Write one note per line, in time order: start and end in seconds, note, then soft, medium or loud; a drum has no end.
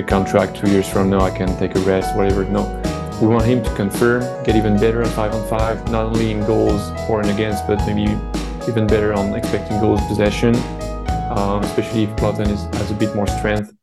0.00 2.26 A3 medium
0.00 0.36 B3 medium
0.00 0.11 E4 soft
0.00 0.90 E4 medium
0.00 2.26 E4 medium
0.00 0.63 A4 medium
0.08 0.89 B1 loud
0.08 0.38 B2 medium
0.08 0.38 E3 medium
0.08 2.28 F#3 medium
0.08 0.38 A3 medium
0.08 2.27 C#4 medium
0.08 0.38 E4 medium
0.08 0.66 F#5 medium
0.08 kick loud
0.08 closed hi-hat medium
0.12 0.36 F#4 loud
0.37 0.65 A3 soft
0.37 1.19 B3 medium
0.37 0.65 E4 soft
0.37 0.65 F#4 soft
0.37 closed hi-hat medium
0.63 0.92 E3 medium
0.63 0.93 A3 medium
0.63 0.92 E4 medium
0.63 1.45 A4 medium
0.63 1.15 E5 medium
0.63 snare loud
0.63 closed hi-hat medium
0.68 0.91 F#4 medium
0.92 1.39 A1 medium
0.92 1.20 A3 soft
0.92 1.73 E4 medium
0.92 1.21 E4 soft
0.92 1.20 F#4 medium
0.92 closed hi-hat medium
1.17 1.48 B2 medium
1.17 1.48 E3 medium
1.17 2.56 B3 medium
1.17 2.03 E5 medium
1.17 kick loud
1.21 1.48 A3 medium
1.21 1.48 E4 medium
1.21 1.46 F#4 medium
1.21 closed hi-hat loud
1.46 1.71 B1 medium
1.46 1.76 E4 medium
1.46 1.75 F#4 medium
1.46 2.00 A4 medium
1.46 kick medium
1.46 closed hi-hat medium
1.51 1.74 A3 soft
1.74 1.98 B1 medium
1.74 2.02 E3 medium
1.74 2.03 A3 medium
1.74 2.35 E4 medium
1.74 2.02 E4 medium
1.74 2.01 F#4 medium
1.74 snare loud
1.74 closed hi-hat loud
2.01 2.26 F#1 loud
2.01 2.31 A3 soft
2.01 2.30 E4 soft
2.01 2.30 F#4 soft
2.01 2.35 A4 medium
2.01 2.87 F#5 loud
2.01 closed hi-hat medium
2.29 2.86 G#1 loud
2.29 2.57 G#2 medium
2.29 11.04 D#3 medium
2.29 2.58 D#3 medium
2.29 4.47 F#3 medium
2.29 2.58 F#3 medium
2.29 6.65 G#3 medium
2.29 2.58 B3 medium
2.29 2.56 D#4 medium
2.29 6.65 F#4 medium
2.29 6.65 B4 medium
2.29 kick loud
2.29 closed hi-hat medium
2.56 2.84 F#3 soft
2.56 3.39 B3 medium
2.56 2.85 B3 soft
2.56 2.85 D#4 medium
2.56 closed hi-hat medium
2.83 3.08 D#2 loud
2.83 3.12 D#3 medium
2.83 3.13 F#3 medium
2.83 3.13 B3 medium
2.83 3.66 G#4 medium
2.83 3.35 D#5 medium
2.83 snare loud
2.83 closed hi-hat medium
2.87 3.11 D#4 medium
3.11 3.35 G#2 medium
3.11 3.40 B3 medium
3.11 3.93 D#4 medium
3.11 3.40 D#4 medium
3.11 closed hi-hat medium
3.16 3.40 F#3 soft
3.38 3.63 G#2 loud
3.38 3.67 G#2 medium
3.38 3.68 D#3 medium
3.38 3.68 F#3 medium
3.38 4.75 B3 medium
3.38 3.68 B3 medium
3.38 3.67 C#5 medium
3.38 kick loud
3.38 closed hi-hat loud
3.42 3.66 D#4 medium
3.64 4.14 B1 medium
3.64 3.95 D#4 medium
3.64 4.21 G#4 medium
3.64 4.22 B4 medium
3.64 kick medium
3.64 closed hi-hat medium
3.69 3.95 F#3 soft
3.69 3.96 B3 soft
3.94 4.22 D#3 medium
3.94 4.23 F#3 medium
3.94 4.22 B3 medium
3.94 5.31 D#4 medium
3.94 4.21 D#4 medium
3.94 snare loud
3.94 closed hi-hat medium
4.20 4.50 B3 soft
4.20 4.50 D#4 medium
4.20 4.35 F#4 medium
4.20 4.49 C#5 medium
4.20 closed hi-hat medium
4.25 4.49 F#3 soft
4.35 5.02 G#4 medium
4.48 5.28 G#1 loud
4.48 4.77 G#2 medium
4.48 4.77 D#3 medium
4.48 6.69 F#3 medium
4.48 4.78 F#3 medium
4.48 4.77 B3 medium
4.48 4.75 D#4 medium
4.48 4.77 F#5 loud
4.48 kick loud
4.48 closed hi-hat medium
4.75 5.58 B3 medium
4.75 5.05 B3 soft
4.75 5.04 D#4 medium
4.75 5.00 D#5 medium
4.75 closed hi-hat medium
4.80 5.04 F#3 soft
5.01 5.32 D#3 medium
5.01 5.85 G#4 medium
5.01 5.31 D#5 medium
5.01 snare loud
5.01 closed hi-hat medium
5.05 5.32 F#3 medium
5.05 5.33 B3 medium
5.05 5.31 D#4 medium
5.29 5.78 F#1 medium
5.29 6.13 D#4 medium
5.29 5.60 D#4 medium
5.29 5.59 C#5 medium
5.29 closed hi-hat medium
5.34 5.60 F#3 soft
5.34 5.61 B3 soft
5.56 6.67 B3 medium
5.56 6.42 B4 medium
5.56 kick loud
5.56 closed hi-hat loud
5.60 5.87 G#2 medium
5.60 5.88 D#3 medium
5.60 5.88 F#3 medium
5.60 5.88 B3 medium
5.60 5.86 D#4 medium
5.86 6.10 G#1 medium
5.86 6.15 B3 soft
5.86 6.14 D#4 medium
5.86 6.41 G#4 medium
5.86 kick medium
5.86 closed hi-hat medium
5.90 6.15 F#3 soft
6.13 6.37 G#1 medium
6.13 6.42 D#3 medium
6.13 6.43 F#3 medium
6.13 6.42 B3 medium
6.13 6.27 C#4 medium
6.13 snare loud
6.13 closed hi-hat medium
6.18 6.40 D#4 medium
6.27 6.74 D#4 soft
6.39 6.65 F#1 medium
6.39 6.69 D#4 soft
6.39 7.23 G#4 medium
6.39 6.66 C#5 medium
6.39 open hi-hat medium
6.43 6.70 F#3 soft
6.43 6.70 B3 soft
6.67 7.16 E1 loud
6.67 11.05 E3 medium
6.67 6.97 E3 medium
6.67 6.97 G#3 medium
6.67 6.94 B3 medium
6.67 11.05 B3 medium
6.67 11.05 G#4 medium
6.67 6.96 D#5 loud
6.67 kick loud
6.67 closed hi-hat medium
6.71 6.96 B3 medium
6.71 6.95 D#4 medium
6.95 7.77 B3 medium
6.95 7.25 B3 soft
6.95 7.24 D#4 medium
6.95 7.52 E5 loud
6.95 closed hi-hat medium
6.99 7.23 G#3 soft
7.23 7.47 B1 loud
7.23 7.51 E3 medium
7.23 7.52 G#3 medium
7.23 7.52 B3 medium
7.23 7.51 D#4 medium
7.23 8.05 G#4 medium
7.23 snare loud
7.23 closed hi-hat medium
7.49 7.75 E2 medium
7.49 8.34 D#4 medium
7.49 7.79 D#4 medium
7.49 7.76 F#5 loud
7.49 closed hi-hat medium
7.54 7.80 G#3 soft
7.54 7.80 B3 medium
7.76 8.02 E2 loud
7.76 8.07 E3 medium
7.76 8.87 B3 medium
7.76 8.63 G#5 loud
7.76 kick loud
7.76 closed hi-hat medium
7.81 8.07 G#3 medium
7.81 8.07 B3 medium
7.81 8.05 D#4 medium
8.06 8.53 G#1 medium
8.06 8.34 G#3 soft
8.06 8.35 B3 soft
8.06 8.34 D#4 medium
8.06 8.60 G#4 medium
8.06 kick medium
8.06 closed hi-hat medium
8.34 8.62 E3 medium
8.34 8.62 G#3 medium
8.34 8.63 B3 medium
8.34 8.61 D#4 medium
8.34 snare loud
8.34 closed hi-hat loud
8.60 8.89 D#4 medium
8.60 9.43 G#4 medium
8.60 8.89 C#5 medium
8.60 closed hi-hat medium
8.64 8.89 G#3 soft
8.64 8.90 B3 soft
8.88 9.67 E1 loud
8.88 9.17 E3 medium
8.88 9.17 G#3 medium
8.88 9.14 B3 medium
8.88 9.17 B3 medium
8.88 9.16 D#4 medium
8.88 9.17 D#5 loud
8.88 kick loud
8.88 closed hi-hat medium
9.15 9.97 B3 medium
9.15 9.45 B3 soft
9.15 9.44 D#4 medium
9.15 9.72 E5 loud
9.15 closed hi-hat medium
9.43 9.71 E3 medium
9.43 9.72 G#3 medium
9.43 9.72 B3 medium
9.43 9.70 D#4 medium
9.43 10.25 G#4 medium
9.43 snare loud
9.43 closed hi-hat medium
9.70 10.18 E1 medium
9.70 9.99 B3 soft
9.70 10.52 D#4 medium
9.70 9.99 D#4 medium
9.70 9.99 F#5 loud
9.70 closed hi-hat medium
9.74 9.98 G#3 soft
9.96 10.26 E3 medium
9.96 10.26 G#3 medium
9.96 11.14 B3 medium
9.96 10.26 B3 medium
9.96 10.82 G#5 loud
9.96 kick loud
9.96 closed hi-hat loud
10.01 10.25 D#4 medium
10.25 10.49 G#1 medium
10.25 10.53 G#3 soft
10.25 10.54 B3 medium
10.25 10.54 D#4 medium
10.25 10.80 G#4 medium
10.25 kick medium
10.25 closed hi-hat medium
10.53 10.77 G#1 medium
10.53 10.81 E3 medium
10.53 10.82 G#3 medium
10.53 10.81 B3 medium
10.53 11.14 D#4 medium
10.53 10.80 D#4 medium
10.53 snare loud
10.53 closed hi-hat medium
10.79 11.05 G#1 medium
10.79 11.09 B3 soft
10.79 11.08 D#4 soft
10.79 11.38 G#4 medium
10.79 11.08 D#5 medium
10.79 closed hi-hat medium
10.84 11.09 G#3 soft
11.06 11.64 A1 loud
11.06 11.36 A2 medium
11.06 13.27 E3 medium
11.06 11.64 F#5 loud
11.06 kick loud
11.06 closed hi-hat medium
11.10 11.37 E3 medium
11.10 11.37 G#3 medium
11.10 13.59 A3 medium
11.10 13.59 C#4 medium
11.10 11.36 C#4 medium
11.10 11.34 E4 loud
11.10 13.59 G#4 medium
11.35 11.63 G#3 soft
11.35 12.17 A3 medium
11.35 11.64 C#4 soft
11.35 11.63 E4 medium
11.35 closed hi-hat medium
11.62 11.87 E2 loud
11.62 11.91 E3 medium
11.62 11.92 G#3 medium
11.62 12.43 G#4 medium
11.62 12.16 E5 loud
11.62 snare loud
11.62 closed hi-hat medium
11.66 11.92 C#4 medium
11.66 11.90 E4 medium
11.89 12.14 A2 medium
11.89 12.71 C#4 medium
11.89 12.19 C#4 soft
11.89 12.18 E4 medium
11.89 closed hi-hat medium
11.94 12.18 G#3 soft
12.17 12.41 A2 loud
12.17 12.46 A2 medium
12.17 12.46 E3 medium
12.17 12.46 G#3 medium
12.17 13.54 A3 medium
12.17 12.46 C#4 medium
12.17 12.44 E4 medium
12.17 12.96 E5 medium
12.17 kick loud
12.17 closed hi-hat loud
12.45 12.92 E2 medium
12.45 12.74 C#4 soft
12.45 12.73 E4 soft
12.45 12.99 G#4 medium
12.45 kick medium
12.45 closed hi-hat medium
12.49 12.73 G#3 soft
12.72 13.01 E3 medium
12.72 13.01 G#3 medium
12.72 13.59 C#4 medium
12.72 13.01 C#4 medium
12.72 snare loud
12.72 closed hi-hat loud
12.76 12.99 E4 medium
13.00 13.28 C#4 soft
13.00 13.28 E4 medium
13.00 13.59 G#4 medium
13.00 13.26 C#5 medium
13.00 closed hi-hat medium
13.04 13.27 G#3 soft
13.27 13.59 A1 loud
13.27 13.55 A2 medium
13.27 13.59 E3 medium
13.27 13.56 E3 medium
13.27 13.56 G#3 medium
13.27 13.56 C#4 medium
13.27 13.54 E4 loud
13.27 13.56 F#5 loud
13.27 kick loud
13.27 closed hi-hat medium
13.54 13.59 A3 medium
13.54 13.59 E4 medium
13.54 13.59 E5 medium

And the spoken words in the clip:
a contract two years from now. I can take a rest whatever. No we want him to confirm get even better at five on five not only in goals for and against but maybe even better on expecting goals possession um, especially if Kloten is has a bit more strength